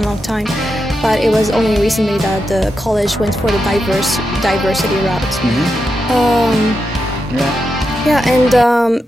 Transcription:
0.03 G1, kick, open hi-hat
0.27 G1
0.46 F1 A#3, snare, open hi-hat
0.58 C4, snare
0.90 D2 D4, kick, open hi-hat
1.03 snare
1.13 G1
1.32 G1, snare, open hi-hat
1.53 G1 A3
1.76 D2, kick, open hi-hat
2.18 G1, snare, open hi-hat
2.41 G1
2.62 C2, kick, open hi-hat
2.85 G1
3.05 G1, high tom
3.27 G1, mid tom
3.38 floor tom
3.49 G1 G2 D3 G3, kick, open hi-hat
3.57 A#3
3.71 G1 G2 D3
3.91 F1 F2 C3 F3 C4, snare, open hi-hat
4.11 A#3
4.34 D2 D3 A3 A#3 D4, kick, open hi-hat
4.43 C4
4.57 G1 G2 D3
4.78 G1 G2 D3 C4, snare, open hi-hat
4.82 D3 G3
4.89 A#3
5.00 G1 G2 D3
5.22 C2 C3 G3 C4, kick, open hi-hat
5.41 G3
5.64 C4, snare, open hi-hat
5.74 A#3
5.87 G1 G2 D3 G3, kick
6.08 D4, open hi-hat
6.51 A#1 A#2 F3 A#3 C4, snare, open hi-hat
6.95 G1 G2 D3 G3, kick, open hi-hat
7.17 G1 G2 D3
7.37 F1 F2 C3 F3 A#3, snare, open hi-hat
7.49 C4, snare
7.81 D2 D3 A3 D4, kick, open hi-hat
7.87 A#3
7.94 snare
8.03 G1 G2 D3
8.23 G1 G2 G3, snare, open hi-hat
8.27 G2 D3 G3
8.47 G1 G2 D3 G3

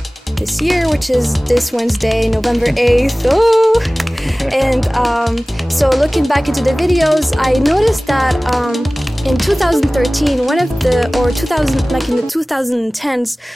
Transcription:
0.05 closed hi-hat
0.16 closed hi-hat
0.26 D2, closed hi-hat
0.37 A1, finger snap, kick, closed hi-hat
0.48 closed hi-hat
0.59 finger snap, closed hi-hat
0.62 closed hi-hat
0.65 closed hi-hat
0.67 A1, finger snap, snare, closed hi-hat
0.70 closed hi-hat
0.73 closed hi-hat
0.76 closed hi-hat
0.77 closed hi-hat
0.81 closed hi-hat
0.85 closed hi-hat
0.88 D2, kick, closed hi-hat
0.92 closed hi-hat
1.03 closed hi-hat
1.13 D2, closed hi-hat
1.24 closed hi-hat
1.35 kick, closed hi-hat
1.46 closed hi-hat
1.57 finger snap, snare, closed hi-hat
1.68 closed hi-hat
1.79 closed hi-hat
1.90 kick, closed hi-hat
1.95 finger snap
2.00 D2, closed hi-hat
2.11 A1, finger snap, closed hi-hat
2.22 closed hi-hat
2.33 kick, closed hi-hat
2.44 A1, snare, closed hi-hat
2.55 finger snap, closed hi-hat
2.66 A1, closed hi-hat
2.77 closed hi-hat
2.87 A1, kick, closed hi-hat
2.98 closed hi-hat
3.09 closed hi-hat
3.20 closed hi-hat
3.24 closed hi-hat
3.27 finger snap, kick, snare, closed hi-hat
3.31 closed hi-hat
3.38 closed hi-hat
3.42 closed hi-hat
3.53 closed hi-hat
3.64 closed hi-hat
3.74 A1, closed hi-hat
3.85 E2, finger snap, kick, closed hi-hat
3.96 closed hi-hat
4.07 finger snap, closed hi-hat
4.18 G1, finger snap, closed hi-hat
4.29 kick, closed hi-hat
4.40 A1, closed hi-hat
4.51 closed hi-hat
4.61 A1, closed hi-hat
4.72 closed hi-hat
4.83 kick, closed hi-hat
4.94 closed hi-hat
5.05 finger snap, snare, closed hi-hat
5.16 closed hi-hat
5.26 kick, closed hi-hat
5.38 finger snap, closed hi-hat
5.48 A1, closed hi-hat
5.59 E2, finger snap, closed hi-hat
5.70 closed hi-hat
5.81 kick, closed hi-hat
5.92 C#2, snare, closed hi-hat
6.03 A1, finger snap, closed hi-hat
6.14 D2 A4, closed hi-hat
6.25 C#4, closed hi-hat
6.35 D2 D4, kick, closed hi-hat, mid tom
6.46 D4, closed hi-hat
6.57 closed hi-hat
6.68 closed hi-hat
6.79 finger snap, closed hi-hat
6.84 closed hi-hat
6.90 D4, kick, closed hi-hat
6.95 closed hi-hat
7.01 D3, closed hi-hat
7.06 closed hi-hat
7.11 F4, closed hi-hat
7.17 closed hi-hat
7.22 D2, closed hi-hat
7.33 A1 A4, finger snap, kick, closed hi-hat
7.44 C#4, closed hi-hat
7.55 D4, closed hi-hat
7.66 A1 D4, snare, closed hi-hat
7.71 finger snap
7.77 closed hi-hat
7.87 D2, kick, closed hi-hat
7.98 closed hi-hat
8.09 D2 D4, closed hi-hat, mid tom
8.20 D3, closed hi-hat
8.31 F4, kick, closed hi-hat
8.42 closed hi-hat
8.53 A4, finger snap, snare
8.64 C#4, closed hi-hat
8.74 D4, closed hi-hat
8.85 D4, finger snap, kick, closed hi-hat
8.91 finger snap
8.96 D2, finger snap, closed hi-hat
8.99 finger snap, closed hi-hat
9.02 closed hi-hat
9.04 A1, finger snap, closed hi-hat
9.07 closed hi-hat
9.10 closed hi-hat
9.12 closed hi-hat
9.15 closed hi-hat
9.18 closed hi-hat
9.29 D4, kick, closed hi-hat
9.32 kick
9.36 kick
9.39 A1 D3, kick, snare, closed hi-hat
9.43 kick
9.47 F4, finger snap, kick, closed hi-hat
9.61 A1, closed hi-hat
9.72 A4, closed hi-hat
9.83 A1 C#4, kick, closed hi-hat, mid tom
9.94 C#4, closed hi-hat
10.05 C#4, closed hi-hat
10.16 closed hi-hat
10.26 finger snap, kick, snare, closed hi-hat
10.38 closed hi-hat
10.48 C#4, closed hi-hat
10.59 C#3, closed hi-hat
10.70 A1 E4
10.81 E2, finger snap, kick, closed hi-hat
10.86 closed hi-hat
10.92 A4, closed hi-hat
11.03 C#4, finger snap, closed hi-hat
11.13 G1 C#4, finger snap, snare, closed hi-hat
11.24 C#4, kick, closed hi-hat
11.27 closed hi-hat
11.30 closed hi-hat
11.33 A1, closed hi-hat
11.35 closed hi-hat
11.46 closed hi-hat
11.57 A1, closed hi-hat, mid tom
11.63 mid tom
11.68 C#4, finger snap, closed hi-hat, mid tom
11.71 closed hi-hat
11.73 closed hi-hat, mid tom
11.76 C#3, kick, closed hi-hat
11.79 closed hi-hat
11.82 closed hi-hat
11.84 closed hi-hat
11.87 E4, closed hi-hat
11.90 closed hi-hat
12.01 finger snap, snare, closed hi-hat
12.11 A4, closed hi-hat
12.22 C#4

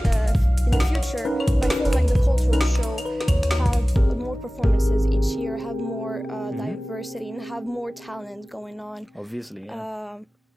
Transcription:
Already playing: F4 D5 F5 G5
0.05 D#1, kick, closed hi-hat
0.12 B1 D#4, finger snap, closed hi-hat, cabasa
0.27 F#1, closed hi-hat, cabasa
0.35 B1, kick, cabasa
0.58 closed hi-hat, cabasa
0.72 C#4 D#4 A#4 B4 F#5 A#5, kick, closed hi-hat, cabasa, claves
0.80 snare, cabasa
0.86 C#5
0.95 C#5, finger snap
1.03 C#5, closed hi-hat, cabasa
1.18 closed hi-hat, cabasa
1.25 C#4 D#4 A#4 B4, cabasa
1.40 C#5, claves
1.48 B1 C#5, kick, closed hi-hat, cabasa
1.63 F#1 C#4 D#4 A#4 B4, finger snap, closed hi-hat, cabasa
1.70 B4, snare, cabasa
1.85 F#1 C#4 D#4 A#4 B4, closed hi-hat
1.93 D#2 B4, finger snap, closed hi-hat, cabasa
2.08 F#1 B4, closed hi-hat, cabasa
2.15 B1 B4, kick, cabasa
2.38 closed hi-hat, cabasa
2.53 C#4 D#4 A#4 B4, closed hi-hat, cabasa, claves
2.61 snare, cabasa
2.75 finger snap, closed hi-hat
2.83 closed hi-hat, cabasa
2.98 closed hi-hat, cabasa, claves
3.05 B4, cabasa
3.21 snare, closed hi-hat
3.28 D#2 C#5, kick, closed hi-hat, cabasa, claves
3.43 D#2 C#5, finger snap, closed hi-hat, cabasa
3.51 snare, cabasa
3.66 B1, kick, closed hi-hat
3.73 finger snap, closed hi-hat, cabasa
3.88 closed hi-hat, cabasa
3.96 G#1 C4 G4 G#4 A#4, kick
4.05 A#4
4.13 G5
4.64 G#1 C4 G4 G#4 A#4, kick

